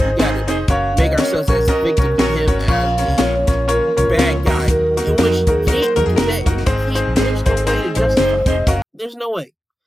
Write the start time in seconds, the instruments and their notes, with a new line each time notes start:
Already playing: vibraphone C5
0.00 fingered electric bass G#1, upright piano D#4 G#4 C5 D#5
0.19 fingered electric bass G#1, horn section D#3 C4 G#4, clean electric guitar C4 D#4 G#4 C5, upright piano D#4 G#4 C5 D#5, snare, closed hi-hat
0.48 fingered electric bass F1, clean electric guitar C4 D#4 G#4 C5, upright piano D#4 G#4 C5 D#5, closed hi-hat
0.68 fingered electric bass F#1, upright piano C#4 F#4 A#4 C#5, vibraphone F5, kick, closed hi-hat
0.97 fingered electric bass C#2, upright piano C#4 F#4 A#4 C#5, kick, closed hi-hat
1.01 vibraphone D#5
1.18 clean electric guitar C#4 F#4 A#4 C#5, upright piano C#4 F#4 A#4 C#5, vibraphone C#5, snare, closed hi-hat
1.34 muted fingered electric bass stroke
1.47 fingered electric bass A#1, horn section F#3 C#4 A#4, upright piano C#4 F#4 A#4 C#5, vibraphone A#4, kick, closed hi-hat
1.67 horn section F#3 C#4 A#4, upright piano C#4 F#4 A#4 D#5, kick, closed hi-hat
1.83 muted fingered electric bass stroke
1.96 fingered electric bass C2, horn section F#3 C#4 A#4, upright piano C#4 F#4 A#4 C#5, kick, closed hi-hat
2.18 fingered electric bass A#1, horn section F#3 C#4 A#4, clean electric guitar C#4 F#4 A#4 C#5, upright piano C#4 F#4 A#4 C#5, snare, closed hi-hat
2.47 fingered electric bass G#1, upright piano C#4 F#4 A#4 C#5, kick, closed hi-hat
2.59 snare
2.68 fingered electric bass A#1, upright piano A#2 C#4 F4 A#4 C#5, tonewheel organ F3 A#3 C#4 F4, vibraphone F5, kick, crash
2.98 upright piano C#4 F4 A#4 C#5, snare, closed hi-hat
3.08 fingered electric bass C2
3.18 fingered electric bass A#1, upright piano C#4 F4 A#4 C#5, clean electric guitar C#4 F4 A#4 C#5, vibraphone C#5, snare, closed hi-hat
3.47 fingered electric bass A#1, upright piano C#4 F4 A#4 C#5, kick, snare, closed hi-hat
3.68 upright piano C#4 F4 A#4 C#5, vibraphone A#4, closed hi-hat
3.97 fingered electric bass C2, upright piano C#4 F4 A#4 C#5, closed hi-hat
4.08 fingered electric bass A#1
4.17 fingered electric bass C#2, upright piano C#4 F4 A#4 C#5, clean electric guitar C#4 F4 A#4 C#5, snare, closed hi-hat
4.46 fingered electric bass D#2, upright piano D#3 A#3 D#4 F#4 A#4, tonewheel organ F#3 D#4 F#4, clean electric guitar A#3 D#4 F#4 A#4, kick, open hi-hat
4.58 snare
4.68 vibraphone A#4, kick, closed hi-hat
4.97 upright piano A#3 D#4 F#4 A#4, snare, closed hi-hat
5.07 fingered electric bass D#2
5.18 fingered electric bass F2, upright piano A#3 D#4 F#4 A#4, clean electric guitar A#3 D#4 F#4 A#4, snare, closed hi-hat
5.47 fingered electric bass D#2, upright piano A#3 D#4 F#4 A#4, vibraphone G#4, kick, closed hi-hat
5.67 upright piano A#3 D#4 F#4 A#4, hollow-body jazz guitar C#5, kick, closed hi-hat
5.71 vibraphone A#4
5.82 hollow-body jazz guitar C5
5.96 fingered electric bass D#2, upright piano A#3 D#4 F#4 A#4, vibraphone G#4, hollow-body jazz guitar A#4, closed hi-hat
6.06 fingered electric bass F2, hollow-body jazz guitar G#4
6.16 fingered electric bass F1, upright piano A#3 D#4 F#4 A#4, clean electric guitar A#3 D#4 F#4 A#4, hollow-body jazz guitar A#4, snare, closed hi-hat
6.31 hollow-body jazz guitar F#4
6.46 fingered electric bass F#1, upright piano A#3 D#4 F#4 A#4, kick, closed hi-hat
6.57 snare
6.66 fingered electric bass G#1, upright piano G#2 C4 D#4 G#4 C5, tonewheel organ G#3 C4 G#4, kick, closed hi-hat
6.95 upright piano C4 D#4 G#4 C5, closed hi-hat
7.07 fingered electric bass A#1
7.16 fingered electric bass G#1, upright piano C4 D#4 G#4 C5, clean electric guitar C4 D#4 G#4 C5, snare, closed hi-hat
7.45 fingered electric bass G#1, upright piano C4 D#4 G#4 C5, kick, closed hi-hat
7.57 closed hi-hat
7.67 upright piano C4 D#4 G#4 C5, closed hi-hat
7.95 fingered electric bass A#1, upright piano C4 D#4 G#4 C5, vibraphone C5, closed hi-hat
8.07 fingered electric bass G#1
8.17 fingered electric bass F#1, clean electric guitar C4 D#4 G#4 C5, upright piano C4 D#4 G#4 C5, snare, closed hi-hat
8.46 fingered electric bass F1, upright piano C4 D#4 G#4 C5, clean electric guitar C4 D#4 G#4 C5, vibraphone D#5, kick, closed hi-hat
8.67 fingered electric bass F#1, tonewheel organ F#3 A#3 C#4 F#4, upright piano A#3 C#4 F#4 A#4, vibraphone F5, kick, closed hi-hat